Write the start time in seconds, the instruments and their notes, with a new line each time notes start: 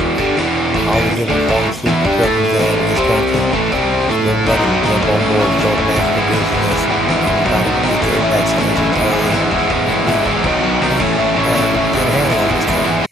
Already playing: picked electric bass E1, overdriven electric guitar E2 B2 E3
0.18 picked electric bass G1, overdriven electric guitar G2 D3 G3, kick
0.37 picked electric bass E1, overdriven electric guitar E2 B2 E3, snare, open hi-hat
0.74 picked electric bass A1, overdriven electric guitar A2 E3 A3, kick, open hi-hat
0.93 picked electric bass E1, overdriven electric guitar E2 B2 E3, kick
1.03 snare
1.11 muted overdriven electric guitar stroke, snare, open hi-hat
1.29 picked electric bass D2, overdriven electric guitar D3 A3 D4, kick
1.49 picked electric bass A1, overdriven electric guitar A2 E3 A3, kick, open hi-hat
1.67 muted overdriven electric guitar stroke, muted picked electric bass stroke
1.86 picked electric bass E2, overdriven electric guitar E3 B3 E4, snare, open hi-hat
2.05 picked electric bass G2, overdriven electric guitar G3 D4 G4, kick
2.23 picked electric bass A2, overdriven electric guitar A3 E4 A4, kick, open hi-hat
2.51 snare
2.59 picked electric bass A1, overdriven electric guitar A2 E3 A3, snare, open hi-hat
2.97 picked electric bass C2, overdriven electric guitar C3 G3 C4, kick, open hi-hat
3.34 snare, open hi-hat
3.52 picked electric bass A1, overdriven electric guitar A2 E3 A3, kick
3.71 picked electric bass C2, overdriven electric guitar C3 G3 C4, kick, open hi-hat
3.99 snare
4.08 picked electric bass A2, overdriven electric guitar A3 E4 A4, snare
4.27 floor tom
4.46 picked electric bass B1, overdriven electric guitar B2 F#3 B3 D#4, kick, crash
4.63 picked electric bass B1, overdriven electric guitar B2 F#3 B3 D#4
4.83 picked electric bass B1, overdriven electric guitar B2 F#3 B3 D#4, snare, open hi-hat
5.00 picked electric bass A1, overdriven electric guitar A2 E3 A3 C#4 E4, kick
5.20 picked electric bass A1, overdriven electric guitar A2 E3 A3 C#4 E4, open hi-hat
5.38 picked electric bass A1, overdriven electric guitar A2 E3 A3 C#4 E4
5.58 picked electric bass A1, overdriven electric guitar A2 E3 A3 C#4 E4, snare, open hi-hat
5.78 picked electric bass G1, overdriven electric guitar A2 E3 A3 C#4 E4, kick
5.96 picked electric bass G#1, overdriven electric guitar G#2 E3 G#3 B3 E4, kick, open hi-hat
6.14 picked electric bass G#1, overdriven electric guitar G#2 E3 G#3 B3 E4
6.32 picked electric bass G#1, overdriven electric guitar G#2 E3 G#3 B3 E4, snare, open hi-hat
6.52 picked electric bass G#1, overdriven electric guitar G#2 E3 G#3 B3 E4, kick
6.70 picked electric bass G#1, overdriven electric guitar G#2 E3 G#3 B3 E4, kick, open hi-hat
6.88 picked electric bass G#1, overdriven electric guitar G#2 E3 G#3 B3
6.92 overdriven electric guitar E4
7.07 picked electric bass G#1, overdriven electric guitar G#2 E3 G#3 B3 E4, snare, open hi-hat
7.27 picked electric bass G#1, overdriven electric guitar G#2 E3 G#3 B3 E4, kick
7.44 picked electric bass B1, overdriven electric guitar B2 D#3 F#3 B3 D#4, kick, open hi-hat
7.64 picked electric bass B1, overdriven electric guitar B2 D#3 F#3 B3 D#4
7.82 picked electric bass G#1, overdriven electric guitar B2 D#3 F#3 B3 D#4, snare, open hi-hat
8.00 picked electric bass A1, overdriven electric guitar A2 E3 A3 C#4 E4, kick, crash
8.20 picked electric bass A1, overdriven electric guitar A2 E3 A3 C#4 E4
8.37 picked electric bass A1, overdriven electric guitar A2 E3 A3 C#4 E4
8.56 picked electric bass A1, overdriven electric guitar A2 E3 A3 C#4 E4, snare, open hi-hat
8.74 picked electric bass A1, overdriven electric guitar A2 E3 A3 C#4 E4, kick
8.92 overdriven electric guitar G#2 E3 G#3 B3 E4
8.96 picked electric bass G#1, kick, open hi-hat
9.12 picked electric bass G#1, overdriven electric guitar G#2 E3 G#3 B3 E4
9.30 picked electric bass G#1, overdriven electric guitar G#2 E3 G#3 B3 E4, snare, open hi-hat
9.50 picked electric bass G#1, overdriven electric guitar G#2 E3 G#3 B3 E4, kick
9.69 picked electric bass G#1, overdriven electric guitar G#2 E3 G#3 B3 E4, kick, open hi-hat
9.87 picked electric bass G#1, overdriven electric guitar G#2 E3 G#3 B3 E4
10.05 picked electric bass G#1, overdriven electric guitar G#2 E3 G#3 B3 E4, snare, open hi-hat
10.25 picked electric bass G#1, overdriven electric guitar G#2 E3 G#3 B3 E4, kick
10.43 picked electric bass B1, overdriven electric guitar B2 D#3 F#3 B3 D#4, kick, crash
10.61 picked electric bass B1, overdriven electric guitar B2 D#3 F#3 B3 D#4
10.81 picked electric bass B1, overdriven electric guitar B2 D#3 F#3 B3 D#4, snare, open hi-hat
10.99 picked electric bass A1, overdriven electric guitar A2 E3 A3 C#4 E4, kick, crash
11.17 picked electric bass A1, overdriven electric guitar A2 E3 A3 C#4 E4
11.36 picked electric bass A1, overdriven electric guitar A2 E3 A3 C#4 E4
11.53 overdriven electric guitar A2 E3 A3 C#4 E4, snare, open hi-hat
11.57 picked electric bass A1
11.74 picked electric bass A1, overdriven electric guitar A2 E3 A3 C#4 E4, kick
11.93 picked electric bass G#1, overdriven electric guitar G#2 E3 G#3 B3 E4, kick, open hi-hat
12.12 picked electric bass G#1, overdriven electric guitar G#2 E3 G#3 B3 E4
12.30 picked electric bass G#1, overdriven electric guitar G#2 E3 G#3 B3 E4, snare, open hi-hat
12.49 picked electric bass G#1, overdriven electric guitar G#2 E3 G#3 B3 E4, kick
12.67 picked electric bass G#1, overdriven electric guitar G#2 E3 G#3 B3 E4, kick, open hi-hat
12.83 picked electric bass G#1, overdriven electric guitar G#2 E3 G#3 B3 E4
13.02 overdriven electric guitar G#2 E3